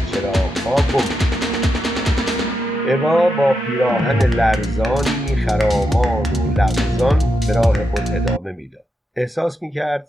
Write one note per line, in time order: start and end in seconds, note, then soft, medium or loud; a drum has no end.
0.00 0.33 A#1 medium
0.00 4.16 A#3 medium
0.00 4.16 F4 medium
0.00 4.19 A#4 medium
0.00 riser medium
0.13 snare medium
0.13 closed hi-hat soft
0.35 0.76 A#1 medium
0.35 kick medium
0.35 snare medium
0.35 closed hi-hat medium
0.56 snare medium
0.56 open hi-hat medium
0.77 1.62 A#1 medium
0.77 kick loud
0.77 snare loud
0.77 closed hi-hat medium
0.89 snare medium
0.99 snare medium
0.99 closed hi-hat soft
1.03 closed hi-hat medium
1.06 closed hi-hat medium
1.10 snare medium
1.20 kick loud
1.20 snare medium
1.20 closed hi-hat medium
1.32 snare medium
1.42 snare loud
1.42 open hi-hat medium
1.54 snare medium
1.63 kick loud
1.63 snare loud
1.63 closed hi-hat medium
1.75 snare medium
1.85 2.26 A#1 loud
1.85 snare medium
1.85 closed hi-hat medium
1.96 snare medium
2.06 kick medium
2.06 snare loud
2.06 closed hi-hat medium
2.18 snare medium
2.27 2.49 C#2 loud
2.27 snare loud
2.27 open hi-hat medium
2.39 snare medium
3.89 high tom medium
3.99 mid tom medium
4.11 mid tom medium
4.20 5.05 A#1 loud
4.20 8.37 A#3 medium
4.20 8.37 F4 medium
4.20 8.37 F5 medium
4.20 kick loud
4.20 closed hi-hat medium
4.32 finger snap medium
4.54 finger snap medium
4.54 closed hi-hat medium
4.63 closed hi-hat medium
4.85 finger snap medium
4.96 closed hi-hat medium
4.99 closed hi-hat medium
5.03 snare loud
5.03 closed hi-hat medium
5.06 closed hi-hat medium
5.27 5.69 A#1 loud
5.27 closed hi-hat medium
5.49 closed hi-hat medium
5.61 finger snap medium
5.70 6.54 C#2 loud
5.70 open hi-hat loud
5.82 closed hi-hat soft
5.92 kick loud
5.92 closed hi-hat medium
6.04 finger snap medium
6.25 finger snap medium
6.25 closed hi-hat medium
6.35 closed hi-hat medium
6.56 7.19 A#1 loud
6.56 kick medium
6.68 closed hi-hat medium
6.71 closed hi-hat medium
6.74 snare loud
6.74 closed hi-hat medium
6.78 closed hi-hat medium
6.99 closed hi-hat medium
7.11 kick loud
7.20 7.62 A#1 loud
7.20 closed hi-hat medium
7.42 open hi-hat medium
7.53 closed hi-hat soft
7.63 8.37 A#1 loud
7.63 kick loud
7.63 closed hi-hat medium
7.75 finger snap soft
7.96 finger snap medium
7.96 closed hi-hat medium
8.06 closed hi-hat medium
8.28 finger snap medium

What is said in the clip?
چراغها گم می شدند. اوا با پیراهن لرزانی خرامان و لغزان به راه خود ادامه می‌داد احساس می کرد